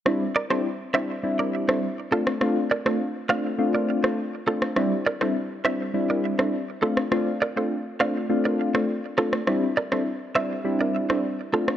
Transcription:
<<
  \new Staff \with { instrumentName = "Clean electric guitar" } { \time 4/4 \key c \mixolydian \tempo 4 = 102 r8 <bes' d''>16 <a' c''>16 r8 <c'' e''>16 r8 <bes' d''>16 r16 <a' c''>16 r8 <f' a'>16 r16 | r8 <bes' d''>16 <a' c''>16 r8 <d'' f''>16 r8 <bes' d''>16 r16 <a' c''>16 r8 <f' a'>16 r16 | r8 <bes' d''>16 <a' c''>16 r8 <c'' e''>16 r8 <bes' d''>16 r16 <a' c''>16 r8 <f' a'>16 r16 | r8 <bes' d''>16 <a' c''>16 r8 <d'' f''>16 r8 <bes' d''>16 r16 <a' c''>16 r8 <f' a'>16 r16 |
r8 <bes' d''>16 <a' c''>16 r8 <c'' e''>16 r8 <bes' d''>16 r16 <a' c''>16 r8 <f' a'>16 r16 | }
  \new Staff \with { instrumentName = "Synth keys" } { \time 4/4 \key c \mixolydian <g c' d' e'>16 r8 <g c' d' e'>16 r8 <g c' d' e'>16 r16 <g c' d' e'>8. <g c' d' e'>16 r8 <a c' d' f'>16 r16 | <a c' d' f'>16 r8 <a c' d' f'>16 r8 <a c' d' f'>16 r16 <a c' d' f'>8. <a c' d' f'>16 r8 <a c' d' f'>16 r16 | <g c' d' e'>16 r8 <g c' d' e'>16 r8 <g c' d' e'>16 r16 <g c' d' e'>8. <g c' d' e'>16 r8 <a c' d' f'>16 r16 | <a c' d' f'>16 r8 <a c' d' f'>16 r8 <a c' d' f'>16 r16 <a c' d' f'>8. <a c' d' f'>16 r8 <a c' d' f'>16 r16 |
<g c' d' e'>16 r8 <g c' d' e'>16 r8 <g c' d' e'>16 r16 <g c' d' e'>8. <g c' d' e'>16 r8 <a c' d' f'>16 r16 | }
  \new DrumStaff \with { instrumentName = "Drums" } \drummode { \time 4/4 ss8. ss16 r8 ss8 r8. ss16 r8. ss16 | ss8. ss16 r8 ss8 r8. ss16 r8. ss16 | ss8. ss16 r8 ss8 r8. ss16 r8. ss16 | ss4 r8 ss8 r8. ss16 r8 ss16 ss16 |
ss8. ss16 r8 ss8 r8. ss16 r8. ss16 | }
>>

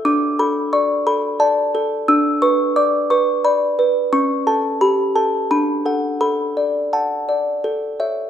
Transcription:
\new Staff \with { instrumentName = "Music box" } { \time 3/4 \key d \major \tempo 4 = 88 << { d'''8 b''8 cis'''8 b''8 a''4 | e'''8 cis'''8 d'''8 cis'''8 b''4 | cis'''8 a''8 b''8 a''8 b''4 | b''4 a''4 r4 | } \\ { d'8 a'8 d''8 a'8 d''8 a'8 | d'8 b'8 d''8 b'8 d''8 b'8 | cis'8 a'8 g'8 a'8 d'8 <a' fis''>8 | a'8 d''8 fis''8 d''8 a'8 <cis'' e''>8 | } >> }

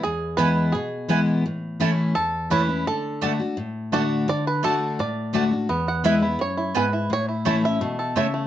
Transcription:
<<
  \new Staff \with { instrumentName = "Five-string banjo" } { \time 4/4 \key e \mixolydian \tempo 4 = 170 << { gis'4 b'4 gis'4. r8 | r2 a'4 b'4 | a'4. r4. fis'4 | d''8 b'8 a'4 d''4 r4 |
r8 fis''8 e''4 cis''4 b'4 | cis''4 r8 e''4. e''4 | } \\ { r1 | r1 | r1 | r1 |
b4. e'4 e'4 e'8 | r8 e'8 a4 a8 a'4 a8 | } >> }
  \new Staff \with { instrumentName = "Mandolin" } { \time 4/4 \key e \mixolydian r4 <b e' b' gis''>16 r4. r16 <b e' b' gis''>16 r8. | r4 <a e' cis'' a''>16 r4. r16 <a e' cis'' a''>16 r8. | r4 <a fis' d'' a''>16 r4. r16 <a fis' d'' a''>16 r8. | r4 <a fis' d'' a''>16 r4. r16 <a fis' d'' a''>16 r8. |
r4 <b e' b' gis''>16 r4. r16 <b e' b' gis''>16 r8. | r4 <a e' cis'' a''>16 r4. r16 <a e' cis'' a''>16 r8. | }
  \new Staff \with { instrumentName = "Steel-string acoustic guitar" } { \time 4/4 \key e \mixolydian << { r4 <e gis b e'>4 r4 <e gis b e'>4 | r4 <e a cis' e'>4 r4 <e a cis' e'>8 <cis' e'>8 | r4 <d a d' fis'>8 <d' fis'>8 r4 <d a d' fis'>4 | r4 <d a d' fis'>4 r4 <d a d' fis'>8 <d' fis'>8 |
r4 <e gis b e'>8 <b e'>8 r2 | r4 <e a cis' e'>8 <cis' e'>8 r2 | } \\ { e,2 b,2 | a,2 e,2 | d2 a,2 | d2 a,2 |
e,2 fis,4 gis,4 | a,2 b,4 cis4 | } >> }
>>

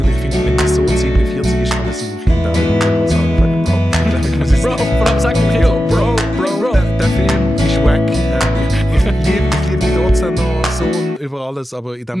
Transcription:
<<
  \new Staff \with { instrumentName = "Steel-string acoustic guitar" } { \time 4/4 \key a \major \tempo 4 = 107 <fis a d' fis'>8 <b, fis a d' fis'>4 <b, fis a d' fis'>4 <fis a d' fis'>8. <a d' fis'>8. | <e gis b e'>8 <e, b, e gis b e'>4 <e, b, e gis b e'>4 <e gis b e'>8. <e gis b e'>8. | <e b cis' e'>8 <a, e b cis' e'>4 <a, e b cis' e'>4 <e b cis' e'>8. <b cis' e'>8. | <e b cis' e'>8 <a, e b cis' e'>4 <a, e b cis' e'>4 <e b cis' e'>8. <b cis' e'>8. |
<fis a d' fis'>8 <b, fis a d' fis'>4 <b, fis a d' fis'>4 <fis a d' fis'>8. <a d' fis'>8. | }
  \new Staff \with { instrumentName = "Fingered electric bass" } { \clef bass \time 4/4 \key a \major b,,8. cis,16 d,8 b,,8. r16 b,,4 r8 | e,8. gis,8. e,8 e8 fis,8 e,8 d,8 | a,,8. b,,16 cis,8 a,,8. r16 a,,4 r8 | a,,8. cis,8. a,,8 a,8 b,,8 a,,8 gis,,8 |
b,,8. cis,16 d,8 b,,8. r16 b,,4 r8 | }
  \new DrumStaff \with { instrumentName = "Drums" } \drummode { \time 4/4 bd8 tamb8 hc8 tamb8 bd8 tamb8 hc8 tamb8 | bd8 tamb8 hc8 tamb8 bd8 tamb8 hc8 tamb8 | bd8 tamb8 hc8 tamb8 bd8 tamb8 hc8 tamb8 | bd8 tamb8 hc8 tamb8 bd8 tamb8 hc8 tamb8 |
bd8 tamb8 hc8 tamb8 bd8 tamb8 hc8 tamb8 | }
>>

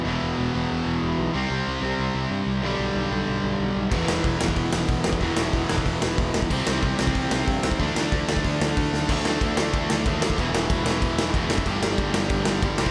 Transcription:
<<
  \new Staff \with { instrumentName = "Distorted electric guitar" } { \clef bass \time 4/4 \key g \major \tempo 4 = 186 <e, b, e>1 | <c g c'>1 | <g, d g>1 | <e, b, e>1 |
<e, b, e>1 | <c g c'>1 | <d a d'>1 | <d a d'>4. <d a d'>4. <d a d'>4 |
<e, b, e>4. <e, b, e>4. <e, b, e>4 | <g, d g>4. <g, d g>4. <g, d g>8 <c g c'>8 | }
  \new Staff \with { instrumentName = "Overdriven electric guitar" } { \clef bass \time 4/4 \key g \major <e, b, e>4. <e, b, e>2~ <e, b, e>8 | <c g c'>4. <c g c'>2~ <c g c'>8 | <g, d g>4. <g, d g>2~ <g, d g>8 | <e, b, e>4. <e, b, e>2~ <e, b, e>8 |
<e, b, e>4. <e, b, e>2~ <e, b, e>8 | <c g c'>4. <c g c'>2~ <c g c'>8 | <d a d'>4. <d a d'>2~ <d a d'>8 | r1 |
r1 | r1 | }
  \new Staff \with { instrumentName = "Overdriven electric guitar" } { \clef bass \time 4/4 \key g \major <e, b, e>4. <e, b, e>2~ <e, b, e>8 | <c g c'>4. <c g c'>2~ <c g c'>8 | <g, d g>4. <g, d g>2~ <g, d g>8 | <e, b, e>4. <e, b, e>2~ <e, b, e>8 |
<e, b, e>4. <e, b, e>2~ <e, b, e>8 | <c g c'>4. <c g c'>2~ <c g c'>8 | <d a d'>4. <d a d'>2~ <d a d'>8 | <d a d'>2.~ <d a d'>8 <d a d'>8 |
<e, b, e>2.~ <e, b, e>8 <e, b, e>8 | <g, d g>2.~ <g, d g>8 <c g c'>8 | }
  \new Staff \with { instrumentName = "Picked electric bass" } { \clef bass \time 4/4 \key g \major e,,8 e,,8 e,,8 e,,8 e,,8 e,,8 e,,8 b,,8 | c,8 c,8 c,8 c,8 c,8 c,8 g,8 c,8 | b,,8 b,,8 b,,8 b,,8 b,,8 b,,8 b,,8 b,,8 | e,,8 e,,8 e,,8 e,,8 e,,8 e,,8 b,,8 e,,8 |
e,,8 e,,8 e,,8 e,,8 e,,8 e,,8 e,,8 e,,8 | c,8 c,8 c,8 c,8 c,8 c,8 g,8 c,8 | d,8 d,8 d,8 d,8 d,8 d,8 d,8 d,8 | d,4 d,8 d,8 d,8 d,8 ees,4 |
e,,4 e,,8 e,,8 e,,4 e,,8 fis,,8 | g,,4 g,,8 g,,8 g,,8 g,,8 g,,8 c,8 | }
  \new DrumStaff \with { instrumentName = "Drums" } \drummode { \time 4/4 r4 r4 r4 r4 | r4 r4 r4 r4 | r4 r4 r4 r4 | <cymc bd>8 sn8 <hho bd>8 sn16 bd16 <hho bd>8 sn8 <hho bd>8 sn16 bd16 |
<hho bd>8 sn8 <hho bd>8 sn16 bd16 <hho bd>8 sn8 <hho bd>8 sn16 bd16 | <cymc bd>8 sn8 <hho bd>8 sn16 bd16 <hho bd>8 sn8 <hho bd>8 sn16 bd16 | <hho bd>8 sn8 <hho bd>8 sn16 bd16 <hho bd>8 sn8 <hho bd>8 sn8 | <cymc bd>8 sn8 <cymc bd>8 sn8 <cymc bd>8 sn8 <cymc bd>8 sn16 bd16 |
<cymc bd>8 sn8 <cymc bd>8 sn8 <cymc bd>8 sn8 <cymc bd>8 sn16 bd16 | <cymc bd>8 sn8 <cymc bd>8 sn8 <cymc bd>8 sn8 <cymc bd>8 sn16 bd16 | }
>>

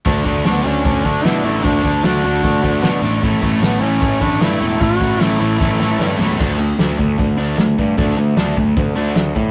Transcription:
<<
  \new Staff \with { instrumentName = "Duduk" } { \time 4/4 \key d \major \tempo 4 = 152 r4 b8 cis'4 d'8 e'4 | d'4 fis'2~ fis'8 r8 | r4 b8 cis'4 d'8 e'4 | fis'4 e'2~ e'8 r8 |
r1 | r1 | }
  \new Staff \with { instrumentName = "Distorted electric guitar" } { \time 4/4 \key d \major <d a d'>8 <d a d'>8 <d a d'>8 <d a d'>8 <d a d'>8 <d a d'>8 <d a d'>8 <d a d'>8 | <d a d'>8 <d a d'>8 <d a d'>8 <d a d'>8 <d a d'>8 <d a d'>8 <d a d'>8 <d a d'>8 | <a, e a>8 <a, e a>8 <a, e a>8 <a, e a>8 <a, e a>8 <a, e a>8 <a, e a>8 <a, e a>8 | <a, e a>8 <a, e a>8 <a, e a>8 <a, e a>8 <a, e a>8 <a, e a>8 <a, e a>8 <a, e a>8 |
<d a d'>8 <d a>8 <d a d'>8 <d a>8 <d a>8 <d a d'>8 <d a>8 <d a>8 | <d a d'>8 <d a>8 <d a d'>8 <d a>8 <d a>8 <d a d'>8 <d a>8 <d a>8 | }
  \new Staff \with { instrumentName = "Overdriven electric guitar" } { \clef bass \time 4/4 \key d \major <d a d'>8 <d a d'>8 <d a d'>8 <d a d'>8 <d a d'>8 <d a d'>8 <d a d'>8 <d a d'>8 | <d a d'>8 <d a d'>8 <d a d'>8 <d a d'>8 <d a d'>8 <d a d'>8 <d a d'>8 <d a d'>8 | <a, e a>8 <a, e a>8 <a, e a>8 <a, e a>8 <a, e a>8 <a, e a>8 <a, e a>8 <a, e a>8 | <a, e a>8 <a, e a>8 <a, e a>8 <a, e a>8 <a, e a>8 <a, e a>8 <a, e a>8 <a, e a>8 |
r1 | r1 | }
  \new Staff \with { instrumentName = "Picked electric bass" } { \clef bass \time 4/4 \key d \major d,8 d,8 d,8 d,8 d,8 d,8 b,8 a,,8 | d,8 d,8 d,8 d,8 d,8 d,8 b,8 a,,8 | a,,8 a,,8 a,,8 a,,8 a,,8 a,,8 g,8 e,,8 | a,,8 a,,8 a,,8 a,,8 a,,8 a,,8 g,8 e,,8 |
d,4 d,8 d,8 d,8 d,8 d,8 g,8 | d,8 d,8 d,8 d,8 d,8 d,8 d,8 a,8 | }
  \new DrumStaff \with { instrumentName = "Drums" } \drummode { \time 4/4 <hho bd>8 bd8 <hho sn>4 <hho bd>8 bd8 <hho sn>4 | <hho bd>8 bd8 <hho sn>4 <hho bd>8 bd8 <hho sn>4 | <hho bd>8 bd8 <hho sn>4 <hho bd>8 bd8 <hho sn>4 | <hho bd>8 bd8 <hho sn>4 <bd sn>8 sn8 sn8 sn8 |
<cymc bd>4 <hho sn>8 bd8 <hho bd>4 <hho sn>8 bd8 | <hho bd>4 <hho sn>8 bd8 <hho bd>4 <hho sn>8 bd8 | }
>>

